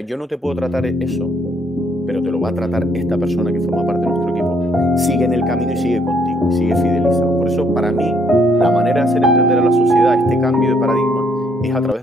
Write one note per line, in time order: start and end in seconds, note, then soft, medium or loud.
0.44 2.39 F2 soft
0.78 2.07 C3 soft
1.11 1.76 G#3 soft
1.45 2.09 C4 soft
1.77 2.40 G#3 soft
2.11 2.42 C4 soft
2.41 4.36 F2 soft
2.76 4.03 C#3 soft
3.07 3.71 F3 soft
3.38 4.05 G#3 soft
3.72 4.39 F3 soft
3.72 4.04 F5 soft
4.06 4.40 G#3 soft
4.06 4.42 F5 soft
4.06 4.39 A#5 soft
4.40 6.37 F2 soft
4.40 4.75 D#5 soft
4.74 6.05 C3 soft
4.74 5.43 F5 medium
5.08 6.36 G#3 soft
5.42 6.04 G5 medium
5.76 6.39 C4 soft
6.07 6.74 G#5 medium
6.41 8.28 F2 soft
6.71 7.96 C#3 soft
6.71 7.01 F5 medium
7.04 8.28 F3 soft
7.04 8.02 C#5 medium
7.69 8.30 G#3 soft
7.98 8.31 F5 medium
8.29 10.21 A#2 medium
8.29 8.63 D#5 medium
8.61 9.89 F3 soft
8.61 9.22 F5 medium
8.95 10.21 C4 soft
9.23 9.93 G5 medium
9.60 10.23 F4 soft
9.90 10.58 G#5 medium
10.25 11.56 C3 soft
10.54 11.57 G#3 soft
10.54 10.90 A#5 medium
10.88 11.58 G#4 soft
10.88 11.92 C6 medium
11.60 11.92 C3 soft